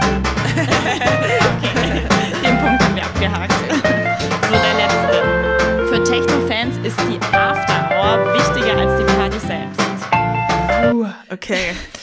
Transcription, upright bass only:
0, 0, Header, 1, 2, 480
1, 0, Start_track
1, 0, Key_signature, -1, "major"
1, 0, Tempo, 349040
1, 492, Time_signature, 4, 2, 24, 8
1, 15024, End_track
2, 0, Start_track
2, 0, Title_t, "Upright bass"
2, 0, Program_c, 0, 32
2, 17, Note_on_c, 0, 36, 92
2, 480, Note_off_c, 0, 36, 0
2, 500, Note_on_c, 0, 34, 86
2, 961, Note_off_c, 0, 34, 0
2, 975, Note_on_c, 0, 31, 84
2, 1438, Note_off_c, 0, 31, 0
2, 1450, Note_on_c, 0, 33, 92
2, 1915, Note_off_c, 0, 33, 0
2, 1931, Note_on_c, 0, 34, 90
2, 2395, Note_off_c, 0, 34, 0
2, 2412, Note_on_c, 0, 36, 97
2, 2875, Note_off_c, 0, 36, 0
2, 2889, Note_on_c, 0, 33, 82
2, 3353, Note_off_c, 0, 33, 0
2, 3369, Note_on_c, 0, 36, 85
2, 3832, Note_off_c, 0, 36, 0
2, 3845, Note_on_c, 0, 40, 103
2, 4310, Note_off_c, 0, 40, 0
2, 4330, Note_on_c, 0, 41, 96
2, 4792, Note_off_c, 0, 41, 0
2, 4807, Note_on_c, 0, 43, 93
2, 5270, Note_off_c, 0, 43, 0
2, 5288, Note_on_c, 0, 45, 87
2, 5746, Note_off_c, 0, 45, 0
2, 5754, Note_on_c, 0, 43, 97
2, 6223, Note_off_c, 0, 43, 0
2, 6248, Note_on_c, 0, 29, 93
2, 7013, Note_off_c, 0, 29, 0
2, 7209, Note_on_c, 0, 36, 78
2, 7974, Note_off_c, 0, 36, 0
2, 8161, Note_on_c, 0, 29, 91
2, 8930, Note_off_c, 0, 29, 0
2, 9120, Note_on_c, 0, 34, 83
2, 9530, Note_off_c, 0, 34, 0
2, 9611, Note_on_c, 0, 33, 81
2, 10016, Note_off_c, 0, 33, 0
2, 10078, Note_on_c, 0, 31, 98
2, 10465, Note_off_c, 0, 31, 0
2, 10563, Note_on_c, 0, 31, 79
2, 10972, Note_off_c, 0, 31, 0
2, 11046, Note_on_c, 0, 33, 77
2, 11454, Note_off_c, 0, 33, 0
2, 11538, Note_on_c, 0, 35, 83
2, 11942, Note_off_c, 0, 35, 0
2, 12008, Note_on_c, 0, 36, 97
2, 12778, Note_off_c, 0, 36, 0
2, 12972, Note_on_c, 0, 31, 80
2, 13741, Note_off_c, 0, 31, 0
2, 13934, Note_on_c, 0, 34, 95
2, 14318, Note_off_c, 0, 34, 0
2, 14417, Note_on_c, 0, 36, 75
2, 14825, Note_off_c, 0, 36, 0
2, 14895, Note_on_c, 0, 34, 80
2, 15024, Note_off_c, 0, 34, 0
2, 15024, End_track
0, 0, End_of_file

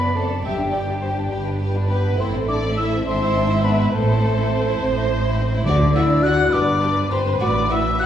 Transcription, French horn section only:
0, 0, Header, 1, 2, 480
1, 0, Start_track
1, 0, Key_signature, 1, "major"
1, 0, Tempo, 580833
1, 369, Time_signature, 6, 3, 24, 8
1, 6653, End_track
2, 0, Start_track
2, 0, Title_t, "French horn section"
2, 0, Program_c, 0, 60
2, 0, Note_on_c, 0, 59, 64
2, 117, Note_on_c, 0, 57, 55
2, 122, Note_off_c, 0, 59, 0
2, 228, Note_off_c, 0, 57, 0
2, 362, Note_on_c, 0, 55, 65
2, 1308, Note_off_c, 0, 55, 0
2, 1561, Note_on_c, 0, 59, 67
2, 1787, Note_off_c, 0, 59, 0
2, 1805, Note_on_c, 0, 60, 67
2, 1914, Note_off_c, 0, 60, 0
2, 2051, Note_on_c, 0, 62, 67
2, 2158, Note_off_c, 0, 62, 0
2, 2277, Note_on_c, 0, 64, 65
2, 2520, Note_off_c, 0, 64, 0
2, 2520, Note_on_c, 0, 60, 76
2, 2991, Note_on_c, 0, 59, 65
2, 3004, Note_off_c, 0, 60, 0
2, 3233, Note_on_c, 0, 57, 74
2, 3239, Note_off_c, 0, 59, 0
2, 4177, Note_off_c, 0, 57, 0
2, 4669, Note_on_c, 0, 62, 82
2, 4895, Note_off_c, 0, 62, 0
2, 4917, Note_on_c, 0, 64, 90
2, 5147, Note_on_c, 0, 66, 80
2, 5151, Note_off_c, 0, 64, 0
2, 5388, Note_on_c, 0, 62, 86
2, 5392, Note_off_c, 0, 66, 0
2, 5871, Note_on_c, 0, 60, 73
2, 5877, Note_off_c, 0, 62, 0
2, 6114, Note_off_c, 0, 60, 0
2, 6121, Note_on_c, 0, 62, 76
2, 6365, Note_on_c, 0, 64, 80
2, 6366, Note_off_c, 0, 62, 0
2, 6475, Note_off_c, 0, 64, 0
2, 6609, Note_on_c, 0, 66, 59
2, 6653, Note_off_c, 0, 66, 0
2, 6653, End_track
0, 0, End_of_file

